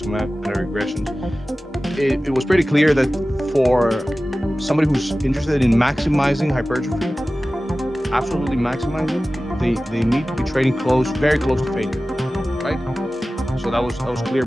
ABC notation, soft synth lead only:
X:1
M:4/4
L:1/8
Q:"Swing 16ths" 1/4=116
K:Gphr
V:1 name="Soft synth lead"
F2 E3 z3 | D4 G4 | F E D3 z3 | E4 G4 |
F2 E3 z3 | E4 G4 | F6 z2 |]